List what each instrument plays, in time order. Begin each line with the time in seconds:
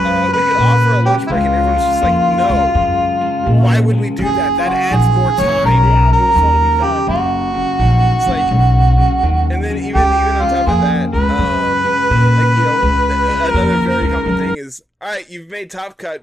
Already playing: upright bass F#2, clean electric guitar C#3 G#3, harmonica B4
0.33 clean electric guitar C#3 G#3, harmonica B4
0.58 upright bass A#2, clean electric guitar C#3 A#3
1.05 clean electric guitar C#3 G#3, harmonica G4
1.27 upright bass C#2, clean electric guitar C#3 G#3, harmonica E4
1.32 harmonica F4
1.76 clean electric guitar C#3 G#3
2.01 upright bass F2, clean electric guitar C#3 A#3
2.49 upright bass C#2, clean electric guitar C#3 G#3
2.75 upright bass F#2, clean electric guitar C#3 G#3
3.21 clean electric guitar C#3 G#3
3.46 upright bass A#2, clean electric guitar C#3 A#3
3.93 clean electric guitar C#3 G#3
4.18 upright bass F#1, clean electric guitar F#2 C#3, harmonica G#4
4.59 harmonica F4
4.65 clean electric guitar F#2 C#3, harmonica F#4
4.91 upright bass A#1, clean electric guitar F#2 D#3, harmonica G#4
5.38 upright bass F#1, clean electric guitar F#2 C#3, harmonica C#5
5.62 upright bass B1, clean electric guitar F#2 C#3, harmonica A#4
6.09 clean electric guitar F#2 C#3, harmonica A#4
6.34 upright bass D#2, clean electric guitar F#2 D#3
6.81 clean electric guitar F#2 C#3, harmonica G4
7.07 upright bass F#1, clean electric guitar F#2 C#3, harmonica F#4
7.54 clean electric guitar F#2 C#3
7.79 upright bass A#1, clean electric guitar F#2 D#3
8.26 upright bass F#1, clean electric guitar F#2 C#3
8.51 upright bass B1, clean electric guitar F#2 C#3
8.98 clean electric guitar F#2 C#3
9.23 upright bass D#2, clean electric guitar F#2 D#3
9.69 clean electric guitar F#2 C#3
9.94 upright bass C#2, clean electric guitar C#3 G#3, harmonica G4
10.41 clean electric guitar C#3 G#3, harmonica F4
10.66 upright bass F2, clean electric guitar C#3 A#3, harmonica G#4
11.13 upright bass C#2, clean electric guitar C#3 G#3, harmonica B4
11.37 upright bass F#2, clean electric guitar C#3 G#3
11.84 clean electric guitar C#3 G#3
12.10 upright bass A#2, clean electric guitar C#3 A#3
12.57 clean electric guitar C#3 G#3
12.82 upright bass C#2, clean electric guitar C#3 G#3
13.29 clean electric guitar C#3 G#3
13.49 harmonica A#4
13.54 upright bass F2, clean electric guitar C#3 A#3
14.00 upright bass C#2, clean electric guitar C#3 G#3
14.26 upright bass F#2, clean electric guitar C#3 G#3